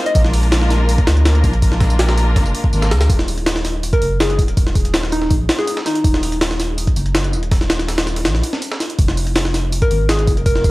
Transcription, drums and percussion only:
0.06 closed hi-hat
0.15 kick, open hi-hat, tambourine
0.25 snare
0.33 open hi-hat, tambourine
0.43 closed hi-hat
0.52 snare, open hi-hat
0.61 snare
0.70 snare, open hi-hat, tambourine
0.89 open hi-hat, tambourine
0.98 kick, closed hi-hat
1.07 snare, open hi-hat, tambourine
1.17 closed hi-hat
1.25 snare, open hi-hat, tambourine
1.35 closed hi-hat
1.44 kick, open hi-hat, tambourine
1.53 closed hi-hat
1.62 kick, open hi-hat, tambourine
1.72 snare
1.80 kick, snare, open hi-hat
1.90 closed hi-hat, tambourine
1.99 snare, open hi-hat
2.08 snare
2.17 open hi-hat, tambourine
2.36 kick, snare, open hi-hat
2.46 tambourine
2.55 open hi-hat
2.64 kick
2.73 open hi-hat, tambourine
2.82 snare, tambourine
2.91 snare, closed hi-hat, open hi-hat
3.01 snare, open hi-hat, tambourine
3.10 kick, open hi-hat, tambourine
3.19 snare
3.28 open hi-hat, tambourine
3.38 closed hi-hat
3.46 snare, open hi-hat
3.56 snare
3.65 snare, open hi-hat, tambourine
3.83 open hi-hat, tambourine
3.93 kick, closed hi-hat
4.02 open hi-hat
4.20 snare, open hi-hat, tambourine
4.30 closed hi-hat
4.39 kick, open hi-hat, tambourine
4.48 closed hi-hat
4.57 kick, open hi-hat, tambourine
4.67 snare
4.75 kick, open hi-hat, tambourine
4.85 closed hi-hat
4.94 snare, open hi-hat, tambourine
5.03 snare
5.12 open hi-hat, tambourine
5.22 snare
5.31 kick, open hi-hat, tambourine
5.49 snare, open hi-hat, tambourine
5.59 snare
5.67 open hi-hat, tambourine
5.77 snare
5.86 snare, open hi-hat, tambourine
5.95 closed hi-hat
6.04 kick, open hi-hat, tambourine
6.14 snare
6.23 open hi-hat, tambourine
6.32 closed hi-hat
6.41 snare, open hi-hat
6.51 snare
6.60 snare, open hi-hat, tambourine
6.78 open hi-hat, tambourine
6.87 kick, closed hi-hat
6.96 open hi-hat, tambourine
7.06 closed hi-hat
7.15 snare, open hi-hat, tambourine
7.24 closed hi-hat
7.33 tambourine
7.43 closed hi-hat
7.51 kick, snare, open hi-hat
7.61 snare
7.70 snare, open hi-hat, tambourine
7.79 snare, closed hi-hat
7.88 snare, open hi-hat, tambourine
7.98 snare, open hi-hat
8.07 snare, tambourine
8.16 snare, open hi-hat
8.25 snare, open hi-hat, tambourine
8.35 snare
8.43 open hi-hat, tambourine
8.53 snare
8.62 open hi-hat, tambourine
8.72 snare
8.80 snare, open hi-hat, tambourine
8.90 closed hi-hat
8.99 kick, open hi-hat, tambourine
9.08 snare
9.17 open hi-hat, tambourine
9.27 closed hi-hat
9.36 snare, open hi-hat
9.45 snare
9.54 snare, open hi-hat, tambourine
9.72 open hi-hat, tambourine
9.82 kick, closed hi-hat
9.91 open hi-hat
10.09 snare, open hi-hat, tambourine
10.19 closed hi-hat
10.27 kick, open hi-hat, tambourine
10.37 closed hi-hat
10.46 kick, open hi-hat, tambourine
10.55 snare
10.64 kick, open hi-hat, tambourine

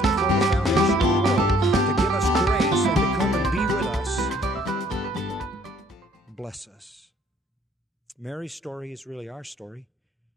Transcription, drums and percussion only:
0.04 kick, snare, high conga
0.17 snare
0.41 snare
0.52 kick
0.65 snare
0.75 snare, low conga
0.89 high conga
1.01 kick
1.26 snare
1.38 high conga, low conga
1.50 kick
1.62 snare
1.74 snare, high conga, low conga
1.98 kick, snare, high conga
2.35 snare
2.47 kick
2.60 snare, high conga
2.71 low conga
2.85 high conga
2.95 kick, closed hi-hat, low conga
3.20 cross-stick, closed hi-hat, high conga
3.33 closed hi-hat
3.45 kick, closed hi-hat
3.57 high conga
3.69 cross-stick, closed hi-hat, low conga
3.81 closed hi-hat, high conga
3.94 kick, cross-stick, closed hi-hat
4.18 closed hi-hat, high conga
4.31 cross-stick, closed hi-hat
4.43 kick, closed hi-hat
4.66 cross-stick, closed hi-hat, low conga
4.80 closed hi-hat
4.91 kick, closed hi-hat, low conga
5.15 cross-stick, closed hi-hat, high conga
5.30 closed hi-hat
5.41 kick, closed hi-hat
5.53 high conga
5.65 cross-stick, closed hi-hat, low conga
5.79 closed hi-hat, high conga
5.90 kick, cross-stick, closed hi-hat
6.14 closed hi-hat, high conga
6.28 cross-stick, closed hi-hat
6.39 kick, closed hi-hat
6.64 closed hi-hat, low conga
6.77 closed hi-hat

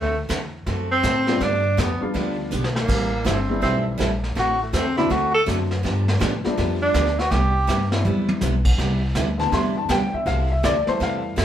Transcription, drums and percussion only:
0.30 kick, snare, hi-hat pedal
0.66 brush sweep, kick, snare
1.03 kick, snare, hi-hat pedal
1.27 snare
1.41 brush sweep, kick, snare
1.78 kick, snare, hi-hat pedal
2.15 brush sweep, kick, snare
2.52 hi-hat pedal
2.64 snare
2.76 snare
2.89 brush sweep, kick, snare, crash
3.26 kick, snare, hi-hat pedal
3.63 brush sweep, kick, snare
4.00 kick, snare, hi-hat pedal
4.24 snare
4.36 brush sweep, kick, snare
4.73 kick, snare, hi-hat pedal
4.97 snare
5.10 brush sweep, kick, snare
5.47 kick, snare, hi-hat pedal
5.71 snare
5.84 brush sweep, kick, snare
6.08 snare
6.21 kick, snare, hi-hat pedal
6.44 snare
6.58 brush sweep, kick, snare
6.94 kick, snare, hi-hat pedal
7.06 snare
7.19 snare
7.31 brush sweep, kick, snare
7.69 snare, hi-hat pedal
7.92 snare
8.05 high tom
8.29 high tom
8.41 snare, hi-hat pedal
8.65 kick, crash
8.78 brush sweep, kick, snare
9.15 kick, snare, hi-hat pedal
9.39 snare
9.52 brush sweep, kick, snare
9.89 kick, snare, hi-hat pedal
10.26 brush sweep, kick, snare
10.63 kick, snare, hi-hat pedal
10.87 snare
11.00 brush sweep, kick, snare
11.37 kick, snare, hi-hat pedal

